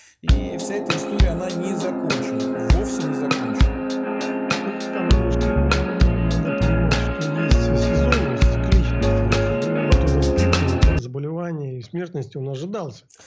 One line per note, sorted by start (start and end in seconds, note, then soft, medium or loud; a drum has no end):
0.28 0.56 C#3 medium
0.28 0.58 F3 medium
0.28 0.59 G#3 medium
0.28 0.60 C4 medium
0.28 kick loud
0.28 closed hi-hat medium
0.57 0.87 C#3 medium
0.57 0.88 F3 medium
0.57 0.88 G#3 medium
0.57 0.89 C4 medium
0.57 closed hi-hat soft
0.88 1.17 C#3 medium
0.88 1.18 F3 medium
0.88 1.19 G#3 medium
0.88 1.20 C4 medium
0.88 cross-stick medium
0.88 closed hi-hat medium
1.18 1.34 C#3 medium
1.18 1.35 F3 medium
1.18 1.34 G#3 medium
1.18 1.32 C4 medium
1.18 kick medium
1.18 closed hi-hat soft
1.33 1.66 F3 soft
1.33 1.64 G#3 soft
1.33 1.62 C4 medium
1.50 closed hi-hat medium
1.63 1.80 G#3 soft
1.63 1.79 C4 medium
1.67 1.78 F3 soft
1.78 2.08 C#3 medium
1.78 2.09 F3 medium
1.78 2.09 G#3 medium
1.78 2.10 C4 medium
1.78 closed hi-hat soft
2.09 2.24 C#3 medium
2.09 2.25 F3 medium
2.09 2.24 G#3 medium
2.09 2.23 C4 medium
2.09 cross-stick medium
2.09 closed hi-hat medium
2.24 2.56 F3 soft
2.24 2.54 G#3 soft
2.24 2.52 C4 soft
2.40 closed hi-hat soft
2.53 2.69 F3 soft
2.53 2.69 G#3 soft
2.53 2.69 C4 medium
2.69 2.97 C#3 medium
2.69 2.99 F3 medium
2.69 2.99 G#3 medium
2.69 3.01 C4 medium
2.69 kick loud
2.69 closed hi-hat medium
2.98 3.27 C#3 medium
2.98 3.28 F3 medium
2.98 3.29 G#3 medium
2.98 3.29 C4 medium
2.98 closed hi-hat soft
3.28 3.57 C#3 medium
3.28 3.58 F3 medium
3.28 3.59 G#3 medium
3.28 3.60 C4 medium
3.28 cross-stick medium
3.28 closed hi-hat medium
3.58 3.74 C#3 medium
3.58 3.75 F3 medium
3.58 3.73 G#3 medium
3.58 3.72 C4 medium
3.58 kick medium
3.58 closed hi-hat soft
3.73 4.06 F3 soft
3.73 4.04 G#3 soft
3.73 4.02 C4 soft
3.90 closed hi-hat medium
4.04 4.18 F3 soft
4.04 4.19 G#3 medium
4.04 4.20 C4 medium
4.18 4.47 C#3 medium
4.18 4.48 F3 medium
4.18 4.49 G#3 medium
4.18 4.49 C4 medium
4.18 closed hi-hat soft
4.48 4.64 C#3 medium
4.48 4.65 F3 medium
4.48 4.64 G#3 medium
4.48 4.62 C4 medium
4.48 cross-stick medium
4.48 closed hi-hat medium
4.63 4.96 F3 soft
4.63 4.94 G#3 soft
4.63 4.92 C4 soft
4.80 closed hi-hat soft
4.93 5.09 F3 soft
4.93 5.10 G#3 medium
4.93 5.10 C4 medium
5.08 5.47 A#1 medium
5.08 5.38 A#2 medium
5.08 5.39 F3 medium
5.08 5.40 G#3 medium
5.08 7.46 A#3 medium
5.08 5.41 C#4 medium
5.08 7.47 F4 medium
5.08 7.48 G#4 medium
5.08 kick loud
5.08 closed hi-hat medium
5.13 7.49 C#5 medium
5.39 5.68 A#2 medium
5.39 5.69 F3 medium
5.39 5.70 G#3 medium
5.39 5.71 C#4 medium
5.39 closed hi-hat medium
5.56 5.80 C#2 medium
5.69 5.98 A#2 medium
5.69 6.00 F3 medium
5.69 6.01 G#3 medium
5.69 6.02 C#4 medium
5.69 cross-stick medium
5.69 closed hi-hat medium
6.00 6.37 A#1 medium
6.00 6.15 A#2 medium
6.00 6.16 F3 medium
6.00 6.16 G#3 medium
6.00 6.14 C#4 medium
6.00 kick medium
6.00 closed hi-hat soft
6.16 6.48 F3 soft
6.16 6.46 G#3 soft
6.16 6.44 C#4 soft
6.31 closed hi-hat medium
6.45 6.60 F3 soft
6.45 6.62 G#3 medium
6.45 6.61 C#4 medium
6.60 7.09 A#1 medium
6.60 6.90 A#2 medium
6.60 6.90 F3 medium
6.60 6.91 G#3 medium
6.60 6.92 C#4 medium
6.60 closed hi-hat soft
6.91 7.06 A#2 medium
6.91 7.06 F3 medium
6.91 7.06 G#3 medium
6.91 7.04 C#4 loud
6.91 cross-stick medium
6.91 closed hi-hat medium
7.05 7.38 F3 soft
7.05 7.36 G#3 soft
7.05 7.35 C#4 medium
7.21 closed hi-hat soft
7.36 7.50 F3 soft
7.36 7.51 G#3 soft
7.36 7.51 C#4 medium
7.49 7.87 A#1 loud
7.49 7.79 A#2 medium
7.49 7.81 F3 medium
7.49 7.82 G#3 medium
7.49 8.98 A#3 medium
7.49 7.82 C#4 medium
7.49 8.99 F4 medium
7.49 9.00 G#4 medium
7.49 kick loud
7.49 closed hi-hat medium
7.55 9.01 C#5 medium
7.80 8.09 A#2 medium
7.80 8.10 F3 medium
7.80 8.11 G#3 medium
7.80 8.12 C#4 medium
7.80 closed hi-hat medium
7.96 8.20 C#2 medium
8.10 8.38 A#2 medium
8.10 8.40 F3 medium
8.10 8.41 G#3 medium
8.10 8.42 C#4 medium
8.10 cross-stick loud
8.10 closed hi-hat medium
8.39 8.66 A#1 medium
8.39 8.56 A#2 medium
8.39 8.56 F3 medium
8.39 8.56 G#3 medium
8.39 8.54 C#4 medium
8.39 kick medium
8.39 closed hi-hat medium
8.55 8.87 F3 soft
8.55 8.86 G#3 soft
8.55 8.84 C#4 medium
8.72 8.96 A#1 medium
8.72 kick medium
8.72 closed hi-hat medium
8.85 9.00 F3 soft
8.85 9.01 G#3 soft
8.85 9.01 C#4 medium
9.00 9.50 G#1 medium
9.00 9.29 A#2 medium
9.00 9.30 F3 medium
9.00 9.31 G#3 medium
9.00 9.92 A#3 soft
9.00 9.31 C#4 medium
9.00 9.90 F4 soft
9.00 9.92 G#4 soft
9.00 9.93 C#5 medium
9.00 closed hi-hat soft
9.30 9.46 A#2 medium
9.30 9.47 F3 medium
9.30 9.46 G#3 medium
9.30 9.44 C#4 medium
9.30 cross-stick medium
9.30 closed hi-hat medium
9.45 9.77 F3 soft
9.45 9.76 G#3 soft
9.45 9.74 C#4 medium
9.62 closed hi-hat soft
9.75 9.91 F3 soft
9.75 9.92 G#3 soft
9.75 9.91 C#4 medium
9.90 10.28 C#2 medium
9.90 10.37 C#3 medium
9.90 10.37 F3 medium
9.90 10.37 G#3 medium
9.90 10.35 C4 medium
9.90 10.99 F4 medium
9.90 10.99 G#4 medium
9.90 10.99 C5 medium
9.90 kick loud
9.90 closed hi-hat medium
9.90 shaker medium
9.95 10.99 C#4 medium
10.07 shaker soft
10.22 closed hi-hat medium
10.22 shaker medium
10.36 10.73 F2 medium
10.36 10.51 F3 soft
10.36 10.51 G#3 medium
10.36 10.52 C4 medium
10.36 shaker medium
10.51 10.80 C#3 medium
10.51 10.82 F3 medium
10.51 10.83 G#3 medium
10.51 10.83 C4 medium
10.51 cross-stick loud
10.51 closed hi-hat medium
10.51 shaker medium
10.68 shaker soft
10.81 10.99 D#2 medium
10.81 10.97 C#3 medium
10.81 10.98 F3 medium
10.81 10.97 G#3 medium
10.81 10.95 C4 medium
10.81 kick medium
10.81 closed hi-hat soft
10.81 shaker medium